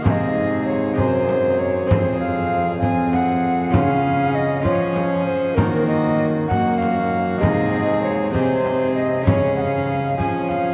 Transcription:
0.02 0.94 C3 soft
0.02 0.92 G#3 soft
0.02 0.96 C4 medium
0.02 0.94 G#4 soft
0.02 0.11 F5 medium
0.02 frame drum medium
0.06 0.94 G#2 medium
0.06 0.99 G#2 medium
0.06 0.96 G#4 medium
0.10 0.65 D#5 medium
0.66 0.96 C#5 medium
0.94 1.86 F#2 medium
0.94 1.86 C3 soft
0.94 1.85 G#3 soft
0.94 1.88 C4 medium
0.94 1.87 G#4 soft
0.94 1.88 G#4 medium
0.98 1.90 F#2 medium
0.98 1.60 C5 medium
0.98 frame drum soft
1.29 frame drum soft
1.59 1.90 C#5 medium
1.86 3.69 F2 soft
1.86 3.68 G#3 soft
1.86 3.68 C4 soft
1.86 2.79 C4 medium
1.86 2.79 G#4 medium
1.86 3.69 G#4 soft
1.86 2.20 C5 medium
1.91 3.70 F2 medium
1.91 frame drum medium
2.20 2.80 F5 medium
2.81 3.75 C4 medium
2.81 3.72 G#4 medium
2.81 3.12 G#5 medium
2.81 frame drum soft
3.13 3.74 F#5 medium
3.13 frame drum soft
3.69 4.59 G#3 soft
3.69 4.60 C#4 soft
3.69 4.61 F4 soft
3.69 4.36 F5 loud
3.73 4.61 C#3 medium
3.73 4.66 C#3 medium
3.73 4.63 C#4 medium
3.73 4.63 G#4 medium
3.73 frame drum medium
4.35 4.65 D#5 medium
4.60 5.25 F3 medium
4.60 5.52 G#3 soft
4.60 5.53 C#4 soft
4.60 5.59 C#4 medium
4.60 5.53 F4 soft
4.65 5.29 F3 medium
4.65 5.58 G#4 medium
4.65 5.25 C#5 medium
4.65 frame drum medium
4.96 frame drum soft
5.26 5.56 C5 medium
5.55 6.45 D#3 medium
5.55 6.46 D#3 medium
5.55 7.37 A#3 medium
5.55 6.49 A#3 medium
5.55 6.49 F#4 medium
5.55 5.86 A#4 medium
5.55 7.37 A#4 medium
5.55 frame drum medium
5.87 6.27 D#5 medium
6.48 7.43 F#2 medium
6.48 7.38 F#2 medium
6.48 7.40 A#3 medium
6.48 7.43 F#4 medium
6.48 6.80 F#5 loud
6.48 frame drum medium
6.78 7.39 F5 medium
6.82 frame drum soft
7.38 8.30 C3 soft
7.38 8.28 G#3 soft
7.38 8.31 C4 medium
7.38 8.30 G#4 soft
7.38 8.33 G#4 medium
7.38 8.00 D#5 medium
7.42 8.35 G#2 medium
7.42 8.30 G#2 medium
7.42 frame drum medium
8.02 8.32 C#5 medium
8.30 9.22 C3 medium
8.30 9.20 G#3 soft
8.30 9.22 C4 soft
8.30 9.28 C4 medium
8.30 9.22 G#4 soft
8.30 9.24 G#4 medium
8.30 8.93 C5 medium
8.34 9.27 C3 medium
8.34 frame drum medium
8.66 frame drum soft
8.95 9.25 D#5 medium
9.22 10.14 C#3 medium
9.22 10.73 G#3 soft
9.22 10.73 C#4 soft
9.22 10.73 G#4 soft
9.26 10.18 C#3 medium
9.26 10.18 C#4 medium
9.26 10.17 G#4 medium
9.26 9.56 C#5 medium
9.26 frame drum medium
9.56 9.62 F#5 medium
9.61 10.17 F5 loud
10.18 10.73 F3 soft
10.18 10.73 F3 medium
10.18 10.73 C#4 medium
10.18 10.73 G#4 medium
10.18 10.51 G#5 medium
10.18 frame drum soft
10.49 10.73 F5 medium
10.49 frame drum soft

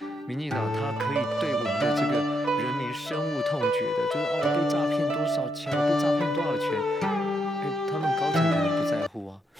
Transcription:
0.00 1.17 G3 soft
0.00 0.85 D4 soft
0.00 0.17 G4 medium
0.00 0.19 G4 medium
0.51 1.82 A2 medium
0.51 0.93 A4 medium
0.51 1.02 A4 medium
0.96 1.15 B4 medium
0.96 1.00 D5 soft
1.01 1.20 B4 medium
1.16 1.22 D5 medium
1.16 1.67 D5 medium
1.24 1.30 D5 soft
1.31 1.36 D5 medium
1.38 1.44 D5 medium
1.45 1.52 D5 medium
1.53 1.60 D5 soft
1.61 1.67 D5 medium
1.61 1.82 E5 medium
1.68 1.76 D5 soft
1.80 3.79 D3 medium
1.80 1.98 D5 medium
1.97 2.11 E5 medium
1.97 2.14 E5 medium
2.11 2.39 D5 medium
2.11 2.45 D5 medium
2.39 2.46 D5 medium
2.44 2.96 B4 medium
2.44 2.94 B4 medium
3.06 3.12 E5 medium
3.06 3.15 E5 soft
3.11 3.62 D5 medium
3.11 3.60 D5 medium
3.11 3.62 D5 medium
3.60 4.12 B4 medium
3.60 4.45 B4 medium
3.60 4.08 B4 medium
4.08 4.34 A4 medium
4.08 4.43 E5 medium
4.39 5.70 D3 medium
4.39 5.40 D5 medium
4.39 4.45 E5 soft
4.44 4.53 D5 medium
4.44 5.06 D5 medium
4.51 4.60 B4 medium
4.59 5.11 D5 medium
5.09 5.41 E5 medium
5.09 5.40 E5 medium
5.66 5.75 E5 medium
5.71 7.68 D3 medium
5.71 6.40 D5 medium
5.71 6.23 D5 loud
5.71 6.18 D5 medium
6.21 6.36 B4 medium
6.21 6.38 B4 medium
6.38 6.99 B4 medium
6.38 6.71 B4 medium
6.69 7.04 A4 medium
7.01 9.01 G3 medium
7.01 8.02 G4 medium
7.01 7.10 G4 medium
7.01 7.99 G4 medium
7.08 7.17 A4 soft
7.16 8.02 G4 medium
8.02 8.38 G4 medium
8.02 8.36 G5 medium
8.02 8.37 G5 medium
8.02 8.34 G5 medium
8.34 9.06 E3 medium
8.34 8.53 E4 medium
8.34 8.53 E5 medium
8.34 8.51 E5 medium
8.51 9.02 D4 medium
8.51 8.97 D5 medium
8.51 9.01 D5 medium
8.51 8.99 D5 medium
8.98 9.06 D5 medium
8.98 9.02 E5 medium
9.02 9.06 D4 medium
9.02 9.06 D5 medium

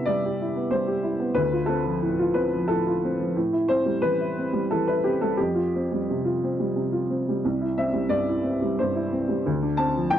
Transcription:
0.00 1.33 C3 soft
0.00 0.15 B3 soft
0.00 0.41 E4 soft
0.00 0.25 G4 soft
0.00 1.40 E5 medium
0.05 0.32 G3 soft
0.05 0.71 D5 medium
0.25 0.49 G4 soft
0.41 0.66 E4 soft
0.56 0.81 B3 soft
0.71 0.97 G3 soft
0.71 1.37 C5 medium
0.87 1.14 G4 soft
1.03 1.30 E4 soft
1.19 1.36 B3 soft
1.34 3.31 D2 soft
1.34 1.69 B4 medium
1.53 1.79 F4 soft
1.66 1.96 C4 soft
1.66 2.34 A4 medium
1.85 2.12 F3 soft
2.02 2.29 A2 soft
2.19 2.46 F4 soft
2.34 2.62 C4 soft
2.34 2.68 B4 medium
2.54 2.79 F3 soft
2.68 2.95 A2 soft
2.68 3.34 A4 medium
2.86 3.12 F4 soft
3.04 3.30 C4 soft
3.19 3.35 F3 soft
3.36 5.34 A2 soft
3.53 3.79 E4 soft
3.68 3.95 C4 soft
3.68 4.02 C5 medium
3.85 4.12 G3 soft
4.02 4.29 E3 soft
4.02 4.69 B4 medium
4.20 4.46 E4 soft
4.38 4.63 C4 soft
4.53 4.79 G3 soft
4.71 4.98 E3 soft
4.71 4.87 A4 medium
4.88 5.15 E4 soft
4.88 5.04 B4 medium
5.04 5.32 C4 soft
5.04 5.20 G4 medium
5.21 5.38 G3 soft
5.21 5.38 A4 medium
5.37 7.41 F2 soft
5.37 7.09 G4 medium
5.55 5.82 F4 soft
5.75 6.01 C4 soft
5.92 6.18 G3 soft
6.10 6.36 C3 soft
6.25 6.52 F4 soft
6.44 6.70 C4 soft
6.60 6.86 G3 soft
6.76 7.03 C3 soft
6.92 7.20 F4 soft
7.10 7.37 C4 soft
7.29 7.45 G3 soft
7.45 9.42 C2 soft
7.61 7.88 E4 soft
7.78 8.05 C4 soft
7.78 8.12 E5 medium
7.93 8.21 G3 soft
8.09 8.38 G2 soft
8.09 8.78 D5 medium
8.28 8.55 E4 soft
8.44 8.71 C4 soft
8.62 8.89 G3 soft
8.79 9.06 G2 soft
8.79 9.45 C5 medium
8.96 9.22 E4 soft
9.12 9.39 C4 soft
9.28 9.45 G3 soft
9.46 10.19 D2 medium
9.62 9.89 D4 soft
9.77 10.05 C4 soft
9.77 10.11 A5 medium
9.96 10.19 F3 soft
10.10 10.19 A2 soft
10.10 10.19 G5 medium

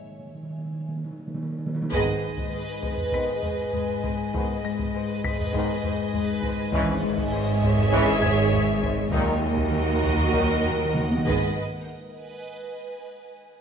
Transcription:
0.03 0.11 D#3 soft
0.12 0.18 D#3 soft
0.19 0.25 D#3 medium
0.26 0.33 D#3 soft
0.35 0.42 D#3 medium
0.43 0.49 D#3 medium
0.50 0.56 D#3 medium
0.58 0.63 D#3 medium
0.65 0.71 D#3 medium
0.72 0.79 D#3 medium
0.80 0.87 D#3 medium
0.88 0.95 D#3 medium
0.96 1.03 D#3 medium
1.05 1.10 D#3 medium
1.11 1.17 D#3 medium
1.19 1.26 D#3 medium
1.27 1.33 D#3 medium
1.34 1.41 D#3 medium
1.43 1.49 D#3 medium
1.51 1.57 D#3 medium
1.58 1.65 D#3 medium
1.66 1.73 D#3 loud
1.75 1.81 D#3 loud
1.82 1.90 D#3 loud
1.92 6.69 G#1 medium
1.92 2.79 G#2 medium
1.92 6.68 G#2 medium
1.92 2.21 G#2 medium
1.92 2.52 G#2 medium
1.92 2.22 D#3 medium
1.92 2.21 G#3 medium
1.92 2.21 B3 medium
1.92 6.68 G#4 medium
1.92 6.68 B4 medium
1.92 6.69 B4 loud
1.92 6.68 D#5 medium
1.92 6.69 D#5 medium
1.92 6.69 G#5 medium
1.92 taiko medium
2.22 3.72 G#3 soft
2.37 taiko medium
2.53 2.81 G#2 medium
2.82 3.12 G#2 soft
2.82 taiko medium
2.98 taiko low medium
3.12 3.42 G#2 medium
3.12 3.34 G#2 medium
3.12 3.35 D#3 medium
3.12 3.34 G#3 medium
3.12 3.34 B3 medium
3.12 4.90 B5 soft
3.12 4.91 B6 soft
3.12 taiko medium
3.43 4.03 G#2 medium
3.43 taiko low medium
3.73 4.63 G#3 medium
3.73 taiko low medium
4.04 4.33 G#2 medium
4.04 taiko medium
4.34 4.93 G#2 medium
4.34 4.55 G#2 medium
4.34 4.56 D#3 medium
4.34 4.56 G#3 medium
4.34 4.56 B3 medium
4.34 taiko medium
4.64 6.13 G#3 medium
4.64 6.39 A#6 medium
4.79 taiko medium
4.94 5.23 G#2 medium
5.24 5.53 G#2 medium
5.24 6.99 B6 medium
5.24 taiko medium
5.39 taiko low medium
5.53 5.83 G#2 loud
5.53 5.75 G#2 medium
5.53 5.75 D#3 medium
5.53 5.74 G#3 medium
5.53 5.74 B3 medium
5.53 taiko medium
5.83 6.42 G#2 medium
5.83 taiko low medium
6.14 7.01 G#3 medium
6.14 taiko low medium
6.42 6.72 G#2 medium
6.42 taiko medium
6.72 9.09 G#1 loud
6.72 9.08 G#2 loud
6.72 6.94 G#2 loud
6.72 7.58 G#2 loud
6.72 7.31 G#2 loud
6.72 6.94 E3 loud
6.72 6.93 G#3 loud
6.72 6.94 C#4 loud
6.72 9.09 G#4 loud
6.72 9.13 C#5 medium
6.72 9.09 C#5 loud
6.72 9.12 E5 medium
6.72 9.09 E5 loud
6.72 9.08 G#5 medium
6.72 taiko loud
7.02 8.51 G#3 medium
7.17 taiko medium
7.32 7.62 G#2 medium
7.63 7.91 G#2 medium
7.63 taiko loud
7.77 taiko low medium
7.91 8.21 G#2 loud
7.91 8.14 G#2 loud
7.91 8.13 E3 loud
7.91 8.13 G#3 loud
7.91 8.13 C#4 loud
7.91 taiko loud
8.21 8.82 G#2 medium
8.21 9.99 G#5 medium
8.21 9.99 G#6 medium
8.21 taiko low medium
8.52 9.15 G#3 medium
8.52 taiko low medium
8.83 9.15 G#2 medium
8.83 taiko medium
9.11 11.22 D#2 loud
9.11 11.23 D#2 loud
9.11 9.34 A#2 loud
9.11 9.71 D#3 loud
9.11 9.34 D#3 loud
9.11 9.34 F#3 loud
9.11 9.33 D#4 loud
9.11 11.23 F#4 loud
9.11 11.23 A#4 loud
9.11 11.27 A#4 medium
9.11 11.25 D#5 medium
9.11 11.23 D#5 loud
9.11 11.26 F#5 medium
9.11 taiko loud
9.35 9.41 D#3 soft
9.42 10.94 D#4 medium
9.57 9.63 D#3 medium
9.57 taiko medium
9.64 9.70 D#3 medium
9.71 9.78 D#3 medium
9.71 10.02 D#3 medium
9.79 9.85 D#3 medium
9.86 9.93 D#3 medium
9.94 10.00 D#3 medium
10.01 10.07 D#3 medium
10.01 10.33 D#3 medium
10.01 taiko medium
10.09 10.15 D#3 medium
10.16 10.23 D#3 medium
10.16 taiko low medium
10.24 10.31 D#3 medium
10.32 10.56 A#2 medium
10.32 10.39 D#3 medium
10.32 10.63 D#3 medium
10.32 10.55 D#3 medium
10.32 10.54 F#3 medium
10.32 10.54 D#4 medium
10.32 taiko loud
10.40 10.46 D#3 medium
10.48 10.54 D#3 medium
10.55 10.61 D#3 medium
10.62 10.69 D#3 medium
10.62 11.27 D#3 medium
10.62 taiko low medium
10.70 10.77 D#3 medium
10.78 10.84 D#3 medium
10.85 10.92 D#3 medium
10.94 11.00 D#3 medium
10.94 11.27 D#4 medium
10.94 taiko mid medium
11.01 11.07 D#3 medium
11.09 11.16 D#3 medium
11.09 taiko high medium
11.18 11.24 D#3 loud
11.25 11.62 G#1 medium
11.25 11.56 G#2 loud
11.25 11.61 G#2 medium
11.25 11.54 G#2 medium
11.25 11.27 D#3 medium
11.25 11.54 D#3 medium
11.25 11.52 G#3 medium
11.25 11.52 B3 medium
11.25 11.61 G#4 medium
11.25 11.61 B4 medium
11.25 11.62 D#5 medium
11.25 taiko medium

